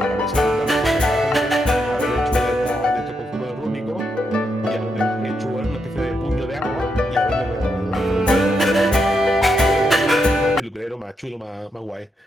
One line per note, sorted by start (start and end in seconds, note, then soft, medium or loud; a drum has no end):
0.00 0.31 G2 medium
0.00 0.34 B3 medium
0.00 0.19 B4 medium
0.00 0.19 D5 medium
0.00 0.19 G5 medium
0.00 bombo rim medium
0.04 0.18 B5 medium
0.19 0.36 B4 soft
0.19 0.36 D5 medium
0.19 0.35 B5 medium
0.34 1.01 D3 medium
0.34 0.66 A3 medium
0.34 0.66 A4 medium
0.34 0.68 A4 medium
0.34 0.68 D5 medium
0.34 0.69 F#5 medium
0.34 bombo low medium
0.34 shaker medium
0.67 0.83 D4 medium
0.67 1.00 F#4 medium
0.67 0.85 A4 medium
0.67 0.83 D5 loud
0.67 0.85 D5 medium
0.67 0.85 F#5 medium
0.67 shaker medium
0.84 0.99 E4 medium
0.84 1.00 E5 medium
0.84 1.01 F#5 medium
0.84 bombo low medium
0.88 1.02 D5 soft
0.99 1.33 D3 medium
0.99 1.34 A4 medium
0.99 1.34 D5 medium
0.99 1.36 E5 loud
0.99 1.35 F#5 medium
0.99 bombo low medium
0.99 shaker medium
1.03 1.37 A4 medium
1.32 1.50 D4 medium
1.32 1.66 F#4 medium
1.32 1.51 A4 medium
1.32 1.50 D5 medium
1.32 1.51 D5 medium
1.32 bombo rim medium
1.37 1.50 F#5 medium
1.50 1.66 D4 medium
1.50 1.66 D5 medium
1.50 1.67 D5 soft
1.50 1.67 F#5 medium
1.65 2.95 B2 medium
1.65 1.98 B3 medium
1.65 1.98 B4 medium
1.65 2.00 B4 medium
1.65 2.01 D5 medium
1.65 2.01 F#5 medium
1.65 bombo low medium
1.65 shaker medium
1.99 2.32 A3 medium
1.99 2.32 D4 medium
1.99 2.31 A4 medium
1.99 2.17 B4 medium
1.99 2.17 D5 medium
1.99 2.17 F#5 medium
1.99 shaker medium
2.15 2.33 D5 soft
2.15 2.34 F#5 soft
2.15 bombo low medium
2.32 2.80 B3 medium
2.32 2.65 F#4 medium
2.32 2.67 B4 medium
2.32 2.80 B4 medium
2.32 2.67 D5 medium
2.32 2.67 F#5 medium
2.32 bombo low medium
2.32 shaker medium
2.65 2.98 D4 medium
2.65 2.84 B4 medium
2.65 2.84 D5 medium
2.65 shaker medium
2.70 2.83 F#5 medium
2.84 3.01 D5 soft
2.84 3.00 F#5 medium
2.97 3.62 D3 medium
3.32 3.85 A3 soft
3.32 3.86 D4 soft
3.32 3.85 F#4 soft
3.65 4.29 A2 medium
3.98 4.51 A3 soft
3.98 4.51 D4 soft
3.98 4.52 F#4 medium
3.98 4.15 F#4 soft
3.98 4.16 A4 medium
4.17 4.31 G4 medium
4.17 4.33 B4 medium
4.31 4.95 A2 medium
4.31 4.43 A4 medium
4.31 4.42 D5 medium
4.63 5.17 A3 soft
4.63 5.17 D4 soft
4.63 5.17 F#4 medium
4.63 4.75 C#5 medium
4.63 4.75 E5 medium
4.98 5.62 A2 medium
4.98 5.45 D5 medium
4.98 5.45 F#5 medium
5.29 5.56 A3 soft
5.29 5.57 D4 soft
5.29 5.57 F#4 soft
5.64 6.28 E3 medium
5.64 bombo low medium
5.97 6.50 B3 soft
5.97 6.50 E4 soft
5.97 6.50 G4 soft
5.97 bombo low medium
6.13 bombo low soft
6.29 6.95 B2 medium
6.29 bombo low medium
6.62 6.90 B3 soft
6.62 6.90 E4 soft
6.62 6.79 F#4 medium
6.62 6.90 G4 medium
6.62 6.81 A4 medium
6.62 bombo rim medium
6.79 6.95 G4 medium
6.79 6.96 B4 medium
6.79 bombo low medium
6.95 7.60 B2 medium
6.95 7.12 B4 medium
6.95 7.13 D5 medium
6.95 bombo low medium
7.15 7.29 D5 medium
7.15 7.30 F#5 medium
7.28 7.81 B3 soft
7.28 7.82 D4 soft
7.28 7.82 F#4 medium
7.28 7.38 C#5 medium
7.28 7.40 E5 medium
7.28 bombo low medium
7.44 bombo low soft
7.60 8.25 F#2 medium
7.60 8.08 B4 medium
7.60 bombo low medium
7.64 8.09 D5 medium
7.93 8.28 A3 medium
7.93 8.21 B3 soft
7.93 8.22 D4 soft
7.93 8.22 F#4 medium
7.93 8.30 A4 medium
7.93 bombo rim soft
7.93 bombo low soft
8.09 bombo low soft
8.27 9.55 G2 medium
8.27 8.61 D4 medium
8.27 8.61 G4 medium
8.27 8.61 B4 medium
8.27 8.61 D5 medium
8.27 8.60 G5 medium
8.27 8.61 B5 medium
8.27 bombo low medium
8.27 shaker loud
8.59 8.66 E4 medium
8.59 8.77 B4 medium
8.59 8.67 D5 loud
8.59 8.76 D5 medium
8.59 8.77 G5 medium
8.59 8.76 B5 medium
8.59 shaker medium
8.64 8.74 D4 medium
8.64 8.75 B4 medium
8.72 8.92 E4 medium
8.72 8.92 D5 loud
8.78 8.93 B4 soft
8.78 8.94 D5 medium
8.78 8.94 B5 medium
8.92 9.57 B3 medium
8.92 9.57 D4 soft
8.92 9.44 G4 medium
8.92 9.27 G4 medium
8.92 9.57 G4 medium
8.92 9.25 B4 medium
8.92 9.26 D5 medium
8.92 9.44 E5 loud
8.92 9.25 G5 medium
8.92 9.26 B5 medium
8.92 bombo low medium
8.92 shaker loud
9.26 9.42 B4 medium
9.26 9.41 D5 medium
9.26 9.43 G5 medium
9.26 9.40 B5 medium
9.41 9.58 G4 medium
9.41 9.59 B4 soft
9.41 9.59 D5 medium
9.41 9.59 F#5 loud
9.41 9.58 B5 medium
9.41 bombo low medium
9.57 10.60 D3 medium
9.57 9.92 G4 loud
9.57 9.92 G4 medium
9.57 9.91 B4 medium
9.57 9.92 D5 medium
9.57 9.92 E5 loud
9.57 9.91 G5 medium
9.57 9.92 B5 medium
9.57 bombo low medium
9.57 shaker loud
9.90 10.07 E4 medium
9.90 10.08 B4 medium
9.90 10.10 D5 loud
9.90 10.08 D5 medium
9.90 10.08 G5 medium
9.90 10.07 B5 medium
9.90 shaker medium
10.06 10.58 D4 medium
10.06 10.59 B4 loud
10.06 10.23 B4 soft
10.06 10.24 D5 medium
10.06 10.24 B5 medium
10.24 10.60 B3 medium
10.24 10.60 D4 soft
10.24 10.57 G4 medium
10.24 10.60 G4 medium
10.24 10.57 B4 medium
10.24 10.58 D5 medium
10.24 10.57 G5 medium
10.24 10.58 B5 medium
10.24 bombo low medium
10.24 shaker loud
10.56 10.60 A3 medium